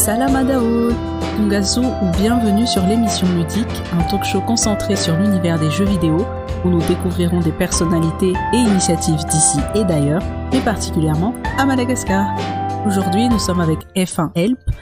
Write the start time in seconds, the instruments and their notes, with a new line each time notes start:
Already playing: clean electric guitar F3 A3 C4 G4, tonewheel organ G4 F5 G5 A5, steel-string acoustic guitar G4
0.00 steel-string acoustic guitar A3 C4, grand piano F4 G4 A4, electric slide guitar F5
0.27 picked electric bass E1, steel-string acoustic guitar E3 G3 C4 G4, tonewheel organ C4 G4 E5, grand piano E4 G4 C5, kick, closed hi-hat, shaker
0.31 electric slide guitar A#4
0.58 grand piano E4 G4 C5, electric slide guitar G4, closed hi-hat
0.89 picked electric bass E1, steel-string acoustic guitar E3 G3 C4 G4, grand piano E4 G4 C5, electric slide guitar E4, kick, closed hi-hat
1.06 shaker
1.21 steel-string acoustic guitar E3 G3 C4 G4, snare, closed hi-hat, shaker
1.51 grand piano E4 G4 C5, closed hi-hat
1.67 shaker
1.82 steel-string acoustic guitar G3 C4 G4, grand piano E4 G4 B4, electric slide guitar E5, closed hi-hat
2.13 picked electric bass F1, steel-string acoustic guitar F2 C3 F3 A3 C4 F4, tonewheel organ C4 A4 F5 A5, grand piano F4 A4 C5, electric slide guitar F5, kick, closed hi-hat, shaker
2.44 grand piano F4 A4 C5, closed hi-hat
2.61 shaker
2.75 picked electric bass F1, steel-string acoustic guitar F3 A3 C4 F4, grand piano F4 A4 C5, closed hi-hat, shaker
2.91 shaker
3.06 steel-string acoustic guitar F2 C3 F3 A3 C4 F4, snare, shaker
3.15 electric slide guitar D5
3.24 snare
3.38 grand piano F4 A4 C5
3.53 mid tom, shaker
3.67 steel-string acoustic guitar F3 A3 C4 F4, grand piano F4 A4 B4, electric slide guitar D5, mid tom, shaker
3.85 floor tom, shaker
3.99 picked electric bass G1, steel-string acoustic guitar G2 D3 E3 G3 B3 E4, tonewheel organ G4 D5 E5 B5, clean electric guitar G4, pedal steel guitar G5, kick, closed hi-hat
4.32 closed hi-hat
4.60 picked electric bass G1, steel-string acoustic guitar E3 G3 B3 E4, pedal steel guitar E5, kick, closed hi-hat
4.92 steel-string acoustic guitar G2 D3 E3 G3 B3 E4, clean electric guitar G4, pedal steel guitar D5, snare, closed hi-hat
5.25 closed hi-hat
5.54 steel-string acoustic guitar E3 G3 B3 E4, pedal steel guitar D5, closed hi-hat
5.84 picked electric bass F1, steel-string acoustic guitar F3 A3 C4 G4, tonewheel organ C5 F5 A5, pedal steel guitar C5, kick, closed hi-hat
6.18 closed hi-hat
6.47 picked electric bass F1, steel-string acoustic guitar F3 A3 C4 G4, kick, closed hi-hat
6.78 steel-string acoustic guitar F3 A3 C4 G4, snare, closed hi-hat
7.10 closed hi-hat
7.41 steel-string acoustic guitar A3 C4 G4, closed hi-hat
7.71 picked electric bass E1, steel-string acoustic guitar E3 G3 C4 G4, tonewheel organ E5 C6, pedal steel guitar C6, kick, closed hi-hat
8.03 closed hi-hat
8.34 picked electric bass E1, steel-string acoustic guitar E3 G3 C4 G4, pedal steel guitar A5, kick, closed hi-hat
8.65 steel-string acoustic guitar E3 G3 C4 G4, pedal steel guitar G5, snare, closed hi-hat
8.97 closed hi-hat
9.14 pedal steel guitar F5
9.27 steel-string acoustic guitar G3 C4 G4, pedal steel guitar G5, closed hi-hat
9.57 picked electric bass E1, steel-string acoustic guitar E2 B2 E3 G3 B3 G4, tonewheel organ B4 E5 B5, pedal steel guitar E5, kick, closed hi-hat
9.90 closed hi-hat
10.19 picked electric bass E1, steel-string acoustic guitar E3 G3 B3 G4, kick, closed hi-hat
10.51 steel-string acoustic guitar E2 B2 E3 G3 B3 G4, snare, closed hi-hat
10.83 closed hi-hat
11.12 steel-string acoustic guitar E3 G3 B3 G4, closed hi-hat
11.44 picked electric bass G1, steel-string acoustic guitar G2 D3 E3 G3 B3 G4, grand piano E4 G4 B4, tonewheel organ D5, pedal steel guitar B5, kick, closed hi-hat
11.76 grand piano E4 G4 B4, closed hi-hat
12.05 picked electric bass G1, steel-string acoustic guitar E3 G3 B3 G4, grand piano E4 G4 D5, pedal steel guitar A5, kick, closed hi-hat
12.36 steel-string acoustic guitar G2 D3 E3 G3 B3 G4, pedal steel guitar G5, snare, closed hi-hat
12.68 grand piano E4 G4 B4, closed hi-hat
12.99 steel-string acoustic guitar E3 G3 B3 G4, grand piano E4 G4 D5, pedal steel guitar G5, closed hi-hat
13.28 picked electric bass F1, steel-string acoustic guitar F3 A3 C4 G4, tonewheel organ C4 F5 A5, grand piano F4 G4 A4, pedal steel guitar C6, kick, closed hi-hat
13.62 grand piano F4 G4 B4, closed hi-hat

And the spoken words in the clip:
Salam Adaol, Tungasu ou bienvenue sur l'émission ludique, un talk show concentré sur l'univers des jeux vidéo où nous découvrirons des personnalités et initiatives d'ici et d'ailleurs, mais particulièrement à Madagascar. Aujourd'hui, nous sommes avec F1 Help,